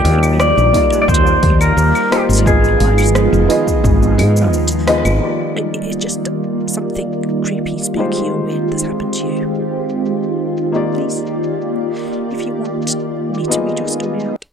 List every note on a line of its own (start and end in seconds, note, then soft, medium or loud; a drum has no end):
0.00 5.18 D#3 medium
0.00 2.44 G3 medium
0.00 0.69 A#3 medium
0.00 2.44 A#3 medium
0.00 0.70 D#4 medium
0.00 0.70 F4 medium
0.00 5.18 F4 medium
0.00 0.36 G4 loud
0.00 0.71 G4 medium
0.00 0.71 D5 medium
0.00 2.44 D5 medium
0.05 0.52 D#2 loud
0.05 open hi-hat medium
0.23 claves medium
0.23 shaker medium
0.40 1.00 D5 loud
0.40 cross-stick medium
0.40 shaker soft
0.57 0.71 A#1 medium
0.57 shaker soft
0.73 2.07 A#3 medium
0.73 2.08 D#4 medium
0.73 2.08 F4 medium
0.73 2.09 G4 medium
0.73 kick medium
0.73 open hi-hat medium
0.77 2.09 D5 medium
0.93 shaker medium
1.02 1.08 D5 medium
1.08 1.36 D#2 medium
1.08 1.63 C5 loud
1.08 kick loud
1.08 shaker medium
1.27 shaker soft
1.43 1.71 D#2 medium
1.43 kick loud
1.43 open hi-hat medium
1.61 2.13 A#4 medium
1.61 claves medium
1.61 shaker medium
1.77 1.92 D#2 medium
1.77 shaker medium
1.95 claves medium
1.95 shaker soft
2.11 2.42 A#3 medium
2.11 2.42 D#4 medium
2.11 2.42 F4 medium
2.11 2.43 G4 medium
2.11 2.22 G4 medium
2.11 2.43 C5 medium
2.11 cross-stick medium
2.11 open hi-hat medium
2.29 2.76 G#1 medium
2.29 shaker medium
2.44 5.20 F3 medium
2.44 5.20 G#3 medium
2.44 3.45 B3 medium
2.44 5.20 B3 medium
2.44 3.45 D#4 medium
2.44 3.46 F4 medium
2.44 4.50 G#4 medium
2.44 3.46 G#4 medium
2.44 3.47 D#5 medium
2.44 kick loud
2.44 shaker medium
2.64 shaker soft
2.80 3.27 G#1 medium
2.80 open hi-hat medium
2.98 claves medium
2.98 shaker medium
3.15 cross-stick medium
3.15 shaker medium
3.33 3.46 F1 medium
3.33 shaker soft
3.48 4.83 B3 medium
3.48 4.83 D#4 medium
3.48 4.84 F4 medium
3.48 4.84 G#4 medium
3.48 4.85 D#5 loud
3.48 open hi-hat loud
3.67 kick medium
3.67 shaker medium
3.84 4.20 G#1 medium
3.84 kick loud
3.84 shaker medium
4.03 shaker soft
4.18 4.53 G#2 medium
4.18 open hi-hat medium
4.18 claves medium
4.37 shaker medium
4.53 5.06 D#2 medium
4.53 shaker medium
4.71 shaker soft
4.87 5.18 B3 medium
4.87 5.18 D#4 medium
4.87 5.18 F4 medium
4.87 5.19 G#4 medium
4.87 5.19 D#5 loud
4.87 cross-stick medium
4.87 open hi-hat medium
5.05 5.19 G#1 medium
5.05 claves medium
5.05 shaker medium
5.20 14.36 D#3 medium
5.20 7.95 G3 medium
5.20 7.93 A#3 medium
5.20 7.96 A#3 medium
5.20 7.94 D#4 medium
5.20 7.94 F4 medium
5.20 14.36 F4 medium
5.20 7.95 G4 medium
5.20 7.95 D5 medium
5.20 shaker soft
5.40 shaker soft
5.75 shaker medium
5.91 shaker soft
6.09 shaker soft
6.43 shaker medium
6.60 shaker soft
6.78 shaker soft
7.12 shaker medium
7.29 shaker soft
7.47 shaker soft
7.82 shaker medium
7.97 10.69 G#3 medium
7.97 10.72 G#3 medium
7.97 10.72 C4 medium
7.97 10.70 D#4 medium
7.97 10.70 F4 medium
7.97 10.72 G4 medium
7.97 10.71 G4 medium
7.97 10.71 C5 medium
7.97 shaker soft
8.16 shaker soft
8.51 shaker medium
8.68 shaker medium
8.86 shaker soft
9.20 shaker medium
9.37 shaker soft
9.55 shaker soft
9.89 shaker medium
10.06 shaker medium
10.23 shaker soft
10.57 shaker medium
10.72 13.45 A#3 medium
10.72 13.47 A#3 medium
10.72 13.45 D#4 medium
10.72 13.46 F4 medium
10.72 13.47 G4 medium
10.72 13.46 G4 medium
10.72 13.47 D5 medium
10.72 shaker medium
10.92 shaker soft
11.26 shaker medium
11.44 shaker medium
11.62 shaker soft
11.96 shaker medium
12.13 shaker medium
12.31 shaker soft
12.65 shaker medium
12.82 shaker medium
13.00 shaker soft
13.34 shaker medium
13.48 14.36 G#3 medium
13.48 14.36 B3 medium
13.48 14.36 D#4 medium
13.48 14.36 F4 medium
13.48 14.36 G#4 medium
13.48 shaker medium
13.52 14.36 D#5 medium
13.69 shaker soft
14.03 shaker medium
14.20 shaker medium